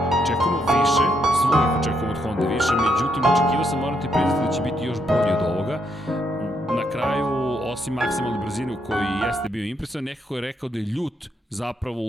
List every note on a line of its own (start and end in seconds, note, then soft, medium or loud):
0.00 1.51 F1 medium
0.00 1.48 F2 medium
0.00 1.55 C#5 medium
0.00 0.69 F5 medium
0.00 0.12 G#5 medium
0.11 0.41 A#5 loud
0.40 0.69 C6 loud
0.68 1.49 C#3 medium
0.68 1.50 G#3 soft
0.68 1.50 G#4 medium
0.68 0.96 F5 medium
0.68 0.96 G#5 medium
0.68 0.97 C#6 loud
0.97 1.25 C6 loud
1.24 1.53 C#6 loud
1.52 3.20 D#1 medium
1.52 3.19 D#2 medium
1.52 2.55 F#5 medium
1.52 2.55 C6 medium
1.52 2.59 D#6 loud
2.37 3.19 D#3 soft
2.37 3.19 C4 medium
2.37 3.19 F#4 medium
2.60 2.68 F6 loud
2.69 2.77 D#6 loud
2.79 2.86 C#6 loud
2.86 2.95 D#6 loud
3.23 4.13 F1 medium
3.23 4.13 F2 medium
3.23 4.12 C#3 soft
3.23 4.12 C#4 soft
3.23 4.12 G#4 medium
3.23 4.11 F5 medium
3.23 4.11 G#5 medium
3.23 4.15 C6 loud
4.13 5.08 F#1 medium
4.13 5.07 F#2 medium
4.13 5.06 D#3 soft
4.13 5.07 C#4 soft
4.13 5.07 D#4 soft
4.13 5.06 D#5 medium
4.13 5.06 F#5 medium
4.13 5.10 A#5 medium
5.09 6.99 G#1 medium
5.09 6.99 G#2 soft
5.09 6.03 G#4 medium
5.09 6.03 C5 medium
5.09 6.06 D#5 medium
6.07 6.99 D#3 soft
6.07 6.99 C4 soft
6.07 6.99 D#4 soft
6.69 7.00 C5 medium
6.69 7.02 C6 medium
7.02 7.98 C#2 soft
7.02 7.97 C#5 medium
7.02 7.97 G#5 medium
7.02 8.01 C#6 medium
8.01 8.90 F3 soft
8.01 8.90 G#3 soft
8.01 8.90 C#4 soft
8.01 8.89 G#5 medium
8.01 8.89 F6 medium
8.01 8.93 G#6 medium
8.91 9.47 C#2 soft
8.91 9.20 F#5 medium
8.91 9.20 C#6 medium
8.91 9.22 F#6 medium
9.21 9.47 F5 medium
9.21 9.47 F6 medium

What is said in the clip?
Čekujemo više, uvek očekujemo od Honda više, međutim očekivao sam, moram ti priznati da će biti još bolji od ovoga. Na kraju, osim maksimalne brzine u kojoj jeste bio impresan, nekako je rekao da je ljut zapravo